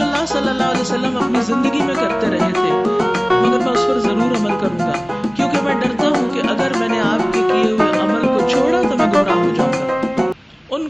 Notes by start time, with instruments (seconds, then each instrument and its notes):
Already playing: upright bass C#2
0.00 grand piano F3 F4 F5, high conga, maracas
0.15 high bongo, high conga, claves, maracas
0.29 grand piano G#3 G#4 B4, high bongo, high conga, maracas
0.44 high bongo, high conga, maracas
0.59 upright bass G#1, grand piano F3 F4 F5, high bongo, high conga, maracas
0.74 grand piano G#3 G#4 B4, high bongo, high conga, low conga, claves, maracas
0.89 grand piano G#3 G#4 B4, high bongo, high conga, low conga, maracas
1.04 upright bass F#1, high bongo, low bongo, high conga, claves, maracas
1.19 grand piano F#3 F#4 F#5, tenor saxophone C#4, high conga, maracas
1.34 grand piano F#3 F#4 F#5, tenor saxophone A#3, high bongo, high conga, maracas
1.49 tenor saxophone C#4, high bongo, high conga, maracas
1.64 grand piano A#3 A#4 C#5, high bongo, high conga, claves, maracas
1.79 upright bass C#2, grand piano F#3 F#4 F#5, high bongo, high conga, maracas
1.94 tenor saxophone E4, high bongo, high conga, maracas
2.09 grand piano A#3 A#4 C#5, high bongo, high conga, claves, maracas
2.24 upright bass F#2, tenor saxophone D#4, high bongo, low bongo, high conga, maracas
2.39 grand piano F#3 F#4 F#5, tenor saxophone E4, high conga, maracas
2.55 tenor saxophone F#4, high bongo, high conga, claves, maracas
2.70 grand piano A#3 A#4 C#5, high bongo, high conga, maracas
2.84 tenor saxophone G#4, high bongo, high conga, maracas
2.99 upright bass C#2, grand piano F#3 F#4 F#5, tenor saxophone A#4, high bongo, high conga, maracas
3.14 grand piano A#3 A#4 C#5, high bongo, high conga, low conga, claves, maracas
3.29 upright bass B1, grand piano A#3 A#4 C#5, tenor saxophone F#4, high bongo, high conga, maracas
3.44 upright bass C#2, high bongo, low bongo, high conga, claves, maracas
3.59 grand piano F3 F4 F5, high conga, maracas
3.74 grand piano F3 F4 F5, tenor saxophone G#4, high bongo, high conga, maracas
3.89 high bongo, high conga, maracas
4.04 grand piano G#3 G#4 B4, tenor saxophone F4, high bongo, high conga, claves, maracas
4.19 upright bass G#1, grand piano F3 F4 F5, high bongo, high conga, maracas
4.34 high bongo, high conga, maracas
4.49 grand piano G#3 G#4 B4, high bongo, high conga, claves, maracas
4.63 upright bass F1, high bongo, low bongo, high conga, maracas
4.79 grand piano F3 F4 F5, high conga, maracas
4.94 high bongo, claves, maracas
5.09 grand piano G#3 G#4 B4, high bongo, high conga, maracas
5.24 high bongo, high conga, maracas
5.39 upright bass A#1, grand piano F3 F4 F5, high bongo, high conga, maracas
5.54 grand piano G#3 G#4 A#4, high bongo, high conga, low conga, claves, maracas
5.68 upright bass D2, grand piano G#3 G#4 A#4, high bongo, high conga, low conga, maracas
5.83 upright bass D#2, high bongo, low bongo, high conga, claves, maracas
5.99 grand piano F#3 F#4 F#5, tenor saxophone D4, high conga, maracas
6.14 grand piano F#3 F#4 F#5, tenor saxophone A#3, high bongo, high conga, maracas
6.29 tenor saxophone C#4, high bongo, high conga, maracas
6.44 grand piano A#3 A#4 C#5, high bongo, high conga, claves, maracas
6.58 upright bass A#1, grand piano F#3 F#4 F#5, high bongo, high conga, maracas
6.73 tenor saxophone F4, high bongo, high conga, maracas
6.89 grand piano A#3 A#4 C#5, tenor saxophone F4, high bongo, high conga, claves, maracas
7.04 upright bass G#1, tenor saxophone D#4, high bongo, low bongo, high conga, maracas
7.19 grand piano F#3 F#4 F#5, tenor saxophone F4, high conga, maracas
7.33 tenor saxophone F#4, high bongo, claves, maracas
7.49 grand piano C4 C5 D#5, high bongo, high conga, maracas
7.63 high bongo, high conga, maracas
7.78 upright bass G#2, grand piano F#3 F#4 F#5, tenor saxophone D#4, high bongo, high conga, maracas
7.93 grand piano C4 C5 D#5, high bongo, high conga, low conga, claves, maracas
8.08 upright bass D#2, grand piano C4 C5 D#5, high bongo, maracas
8.23 upright bass C#2, tenor saxophone C4, high bongo, low bongo, high conga, claves, maracas
8.38 grand piano F3 F4 F5, tenor saxophone B3, high conga, maracas
8.53 grand piano F3 F4 F5, high bongo, high conga, maracas
8.68 high bongo, high conga, maracas
8.83 grand piano G#3 G#4 B4, high bongo, high conga, claves, maracas
8.98 upright bass A#1, grand piano F3 F4 F5, tenor saxophone D#4, high bongo, high conga, maracas
9.13 tenor saxophone D4, high bongo, high conga, maracas
9.28 grand piano G#3 G#4 A#4, tenor saxophone F4, high bongo, high conga, claves, maracas
9.42 upright bass G#1, high bongo, low bongo, high conga, maracas
9.58 grand piano F#3 F#4 F#5, tenor saxophone C4, high conga, maracas
9.73 high bongo, claves, maracas
9.88 grand piano C4 C5 D#5, high bongo, high conga, maracas
10.03 high bongo, high conga, maracas
10.17 upright bass D#2, grand piano F#3 F#4 F#5, high bongo, high conga, maracas